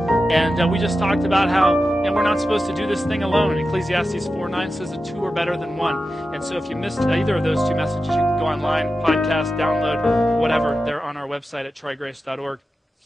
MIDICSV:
0, 0, Header, 1, 2, 480
1, 0, Start_track
1, 0, Tempo, 1013514
1, 49, Time_signature, 3, 2, 24, 8
1, 530, Tempo, 1077199
1, 1010, Tempo, 1156069
1, 1490, Tempo, 1207243
1, 2930, Tempo, 1127820
1, 3410, Tempo, 996678
1, 3890, Tempo, 941915
1, 4824, End_track
2, 0, Start_track
2, 0, Title_t, "Grand piano"
2, 0, Program_c, 0, 0
2, 0, Control_c, 0, 64, 127
2, 0, Note_on_c, 0, 39, 54
2, 0, Note_on_c, 0, 46, 39
2, 0, Note_on_c, 0, 53, 45
2, 0, Note_on_c, 0, 58, 41
2, 0, Note_on_c, 0, 67, 62
2, 0, Note_on_c, 0, 79, 76
2, 39, Note_on_c, 0, 82, 69
2, 46, Note_on_c, 0, 70, 58
2, 48, Note_off_c, 0, 79, 0
2, 50, Note_on_c, 0, 34, 51
2, 53, Note_off_c, 0, 58, 0
2, 58, Control_c, 0, 64, 0
2, 60, Note_off_c, 0, 39, 0
2, 61, Note_off_c, 0, 53, 0
2, 61, Note_off_c, 0, 67, 0
2, 62, Note_off_c, 0, 46, 0
2, 154, Control_c, 0, 64, 127
2, 171, Note_on_c, 0, 41, 37
2, 284, Note_on_c, 0, 53, 45
2, 362, Note_off_c, 0, 41, 0
2, 405, Note_on_c, 0, 60, 43
2, 479, Note_off_c, 0, 53, 0
2, 523, Note_on_c, 0, 62, 47
2, 596, Note_off_c, 0, 60, 0
2, 637, Note_on_c, 0, 65, 43
2, 712, Note_off_c, 0, 62, 0
2, 744, Note_off_c, 0, 70, 0
2, 751, Note_on_c, 0, 86, 73
2, 755, Note_on_c, 0, 74, 60
2, 758, Note_on_c, 0, 62, 45
2, 759, Note_off_c, 0, 82, 0
2, 832, Note_off_c, 0, 65, 0
2, 875, Note_on_c, 0, 65, 41
2, 957, Note_off_c, 0, 62, 0
2, 988, Note_off_c, 0, 74, 0
2, 994, Note_on_c, 0, 84, 73
2, 998, Note_on_c, 0, 72, 55
2, 1001, Note_on_c, 0, 62, 43
2, 1004, Note_off_c, 0, 86, 0
2, 1076, Note_off_c, 0, 65, 0
2, 1125, Note_on_c, 0, 65, 39
2, 1195, Note_off_c, 0, 62, 0
2, 1249, Note_on_c, 0, 60, 39
2, 1316, Note_off_c, 0, 65, 0
2, 1365, Note_on_c, 0, 41, 36
2, 1441, Note_off_c, 0, 60, 0
2, 1467, Note_off_c, 0, 72, 0
2, 1473, Note_off_c, 0, 34, 0
2, 1476, Note_on_c, 0, 82, 63
2, 1482, Note_off_c, 0, 84, 0
2, 1482, Note_on_c, 0, 70, 51
2, 1486, Note_on_c, 0, 39, 50
2, 1488, Note_off_c, 0, 41, 0
2, 1498, Control_c, 0, 64, 0
2, 1575, Control_c, 0, 64, 127
2, 1611, Note_on_c, 0, 46, 32
2, 1734, Note_on_c, 0, 56, 41
2, 1805, Note_off_c, 0, 46, 0
2, 1849, Note_on_c, 0, 61, 38
2, 1928, Note_off_c, 0, 56, 0
2, 1973, Note_on_c, 0, 63, 41
2, 2046, Note_off_c, 0, 61, 0
2, 2096, Note_on_c, 0, 65, 34
2, 2168, Note_off_c, 0, 63, 0
2, 2217, Note_on_c, 0, 68, 44
2, 2289, Note_off_c, 0, 65, 0
2, 2338, Note_on_c, 0, 65, 38
2, 2410, Note_off_c, 0, 68, 0
2, 2459, Note_on_c, 0, 68, 46
2, 2460, Note_on_c, 0, 80, 34
2, 2471, Note_on_c, 0, 85, 34
2, 2482, Note_on_c, 0, 87, 33
2, 2494, Note_on_c, 0, 89, 34
2, 2530, Note_off_c, 0, 65, 0
2, 2578, Note_on_c, 0, 65, 38
2, 2652, Note_off_c, 0, 68, 0
2, 2681, Note_off_c, 0, 70, 0
2, 2694, Note_off_c, 0, 82, 0
2, 2706, Note_on_c, 0, 61, 41
2, 2773, Note_off_c, 0, 65, 0
2, 2825, Note_on_c, 0, 46, 34
2, 2889, Note_off_c, 0, 61, 0
2, 2911, Note_off_c, 0, 39, 0
2, 2914, Note_off_c, 0, 80, 0
2, 2920, Note_off_c, 0, 85, 0
2, 2925, Note_off_c, 0, 87, 0
2, 2929, Note_on_c, 0, 60, 67
2, 2931, Note_off_c, 0, 89, 0
2, 2932, Note_off_c, 0, 46, 0
2, 2935, Control_c, 0, 64, 0
2, 2937, Note_on_c, 0, 32, 51
2, 3009, Control_c, 0, 64, 127
2, 3166, Note_off_c, 0, 32, 0
2, 3173, Note_on_c, 0, 72, 45
2, 3176, Note_on_c, 0, 75, 39
2, 3179, Note_on_c, 0, 77, 40
2, 3182, Note_on_c, 0, 84, 42
2, 3405, Note_on_c, 0, 65, 78
2, 3408, Note_off_c, 0, 60, 0
2, 3636, Note_off_c, 0, 72, 0
2, 3637, Note_off_c, 0, 75, 0
2, 3639, Note_off_c, 0, 77, 0
2, 3641, Note_off_c, 0, 84, 0
2, 3662, Note_on_c, 0, 72, 41
2, 3665, Note_on_c, 0, 75, 43
2, 3666, Note_on_c, 0, 77, 39
2, 3669, Note_on_c, 0, 84, 45
2, 3881, Note_on_c, 0, 63, 85
2, 3886, Note_off_c, 0, 65, 0
2, 4119, Note_off_c, 0, 72, 0
2, 4120, Note_off_c, 0, 75, 0
2, 4121, Note_off_c, 0, 77, 0
2, 4123, Note_off_c, 0, 84, 0
2, 4148, Note_on_c, 0, 72, 41
2, 4149, Note_on_c, 0, 75, 46
2, 4151, Note_on_c, 0, 77, 45
2, 4152, Note_on_c, 0, 84, 48
2, 4359, Note_off_c, 0, 72, 0
2, 4360, Note_off_c, 0, 75, 0
2, 4360, Note_off_c, 0, 77, 0
2, 4361, Note_off_c, 0, 84, 0
2, 4368, Note_on_c, 0, 58, 83
2, 4369, Note_off_c, 0, 63, 0
2, 4379, Control_c, 0, 64, 0
2, 4379, Note_on_c, 0, 34, 53
2, 4471, Control_c, 0, 64, 127
2, 4603, Note_off_c, 0, 34, 0
2, 4608, Note_on_c, 0, 72, 46
2, 4608, Note_on_c, 0, 74, 44
2, 4611, Note_on_c, 0, 77, 45
2, 4613, Note_on_c, 0, 84, 46
2, 4824, Note_off_c, 0, 58, 0
2, 4824, Note_off_c, 0, 72, 0
2, 4824, Note_off_c, 0, 74, 0
2, 4824, Note_off_c, 0, 77, 0
2, 4824, Note_off_c, 0, 84, 0
2, 4824, End_track
0, 0, End_of_file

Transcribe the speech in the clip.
And uh, we just talked about how and we're not supposed to do this thing alone. Ecclesiastes 4 9 says that two are better than one. And so if you missed either of those two messages, you can go online, podcast, download, whatever. They're on our website at troygrace.org.